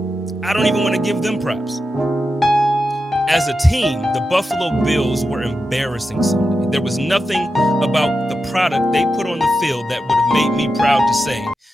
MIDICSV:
0, 0, Header, 1, 2, 480
1, 0, Start_track
1, 0, Tempo, 689655
1, 1375, Time_signature, 4, 2, 24, 8
1, 3300, Tempo, 702576
1, 6180, Tempo, 685714
1, 7985, End_track
2, 0, Start_track
2, 0, Title_t, "Grand piano"
2, 0, Program_c, 0, 0
2, 0, Note_on_c, 0, 42, 40
2, 0, Note_on_c, 0, 54, 44
2, 0, Note_on_c, 0, 57, 36
2, 0, Note_on_c, 0, 64, 44
2, 401, Note_off_c, 0, 57, 0
2, 404, Note_on_c, 0, 47, 58
2, 412, Note_on_c, 0, 57, 51
2, 422, Note_off_c, 0, 42, 0
2, 425, Note_off_c, 0, 54, 0
2, 426, Note_on_c, 0, 61, 49
2, 428, Note_off_c, 0, 64, 0
2, 438, Note_on_c, 0, 63, 69
2, 1352, Note_on_c, 0, 49, 45
2, 1365, Note_on_c, 0, 60, 48
2, 1367, Note_off_c, 0, 47, 0
2, 1368, Note_off_c, 0, 63, 0
2, 1371, Note_off_c, 0, 57, 0
2, 1378, Note_off_c, 0, 61, 0
2, 1378, Note_on_c, 0, 63, 47
2, 1389, Note_on_c, 0, 65, 53
2, 1684, Note_on_c, 0, 80, 106
2, 2171, Note_on_c, 0, 79, 81
2, 2193, Note_off_c, 0, 80, 0
2, 2322, Note_on_c, 0, 77, 76
2, 2334, Note_off_c, 0, 79, 0
2, 2637, Note_off_c, 0, 77, 0
2, 2653, Note_off_c, 0, 60, 0
2, 2660, Note_on_c, 0, 75, 73
2, 2663, Note_on_c, 0, 60, 43
2, 2673, Note_off_c, 0, 63, 0
2, 2684, Note_on_c, 0, 63, 50
2, 2695, Note_off_c, 0, 75, 0
2, 2808, Note_on_c, 0, 79, 82
2, 3121, Note_off_c, 0, 79, 0
2, 3137, Note_on_c, 0, 77, 71
2, 3270, Note_on_c, 0, 38, 49
2, 3289, Note_off_c, 0, 49, 0
2, 3296, Note_on_c, 0, 48, 42
2, 3298, Note_off_c, 0, 60, 0
2, 3308, Note_off_c, 0, 63, 0
2, 3308, Note_off_c, 0, 65, 0
2, 3323, Note_on_c, 0, 56, 44
2, 3346, Note_on_c, 0, 65, 55
2, 4075, Note_off_c, 0, 77, 0
2, 4243, Note_off_c, 0, 38, 0
2, 4254, Note_on_c, 0, 43, 52
2, 4256, Note_off_c, 0, 48, 0
2, 4266, Note_on_c, 0, 53, 43
2, 4268, Note_off_c, 0, 56, 0
2, 4278, Note_on_c, 0, 56, 48
2, 4280, Note_off_c, 0, 65, 0
2, 4292, Note_on_c, 0, 59, 53
2, 5079, Note_on_c, 0, 80, 76
2, 5113, Note_off_c, 0, 80, 0
2, 5219, Note_off_c, 0, 43, 0
2, 5221, Note_on_c, 0, 82, 86
2, 5225, Note_off_c, 0, 53, 0
2, 5227, Note_on_c, 0, 48, 57
2, 5229, Note_on_c, 0, 55, 44
2, 5231, Note_off_c, 0, 56, 0
2, 5236, Note_on_c, 0, 58, 45
2, 5238, Note_off_c, 0, 59, 0
2, 5239, Note_on_c, 0, 63, 54
2, 5529, Note_off_c, 0, 82, 0
2, 5546, Note_on_c, 0, 77, 73
2, 6001, Note_off_c, 0, 77, 0
2, 6018, Note_on_c, 0, 79, 71
2, 6020, Note_off_c, 0, 58, 0
2, 6030, Note_on_c, 0, 58, 47
2, 6037, Note_on_c, 0, 60, 44
2, 6050, Note_on_c, 0, 65, 51
2, 6163, Note_off_c, 0, 79, 0
2, 6173, Note_on_c, 0, 79, 77
2, 6495, Note_on_c, 0, 82, 90
2, 6520, Note_off_c, 0, 79, 0
2, 6966, Note_off_c, 0, 82, 0
2, 6977, Note_on_c, 0, 82, 90
2, 7125, Note_on_c, 0, 46, 49
2, 7125, Note_on_c, 0, 84, 95
2, 7135, Note_on_c, 0, 56, 40
2, 7138, Note_off_c, 0, 60, 0
2, 7138, Note_off_c, 0, 82, 0
2, 7141, Note_off_c, 0, 58, 0
2, 7144, Note_off_c, 0, 48, 0
2, 7146, Note_off_c, 0, 55, 0
2, 7149, Note_on_c, 0, 60, 44
2, 7150, Note_off_c, 0, 63, 0
2, 7151, Note_off_c, 0, 65, 0
2, 7159, Note_on_c, 0, 61, 49
2, 7441, Note_off_c, 0, 84, 0
2, 7466, Note_on_c, 0, 80, 93
2, 7604, Note_on_c, 0, 82, 89
2, 7622, Note_off_c, 0, 80, 0
2, 7919, Note_off_c, 0, 82, 0
2, 7937, Note_on_c, 0, 84, 78
2, 7985, Note_off_c, 0, 46, 0
2, 7985, Note_off_c, 0, 56, 0
2, 7985, Note_off_c, 0, 60, 0
2, 7985, Note_off_c, 0, 61, 0
2, 7985, Note_off_c, 0, 84, 0
2, 7985, End_track
0, 0, End_of_file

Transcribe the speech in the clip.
I don't even want to give them props as a team, the Buffalo Bills were embarrassing Sunday. There was nothing about the product they put on the field that would have made me proud to say